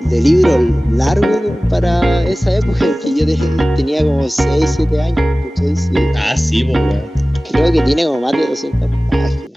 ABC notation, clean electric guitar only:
X:1
M:4/4
L:1/16
Q:"Swing 16ths" 1/4=76
K:Ebm
V:1 name="Clean electric guitar"
z2 [DGB] z3 [DGB] z3 [DAB] z3 [DAB] z | z2 [DGB] z3 [DGB] [DGB] z2 [DAB] z3 [DAB] z | z2 [DGB] z3 [DGB] [DGB] z2 [DAB] z3 [DAB] z |]